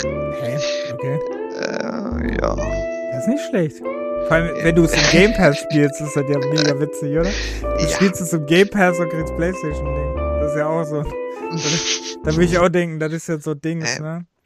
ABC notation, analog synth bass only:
X:1
M:4/4
L:1/16
Q:"Swing 16ths" 1/4=95
K:Ddor
V:1 name="Analog synth bass" clef=bass
D,,2 z8 z3 D,, G,,,2- | G,,,2 z8 F,,, F,,, z G,,, E,,,2 | E,,,2 z8 z3 E,,, ^G,,,2 | A,,,2 z8 B,,,2 z C,, C,,2 |
D,,2 z8 z3 D,, G,,,2 |]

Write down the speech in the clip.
Hä? Okay. Äh, ja. Das ist nicht schlecht. Vor allem, wenn du es im Game Pass spielst, ist das ja mega witzig, oder? Du ja. spielst es im Game Pass und kriegst PlayStation-Ding. Das ist ja auch so. da würde ich auch denken, das ist ja so Dings, äh, ne?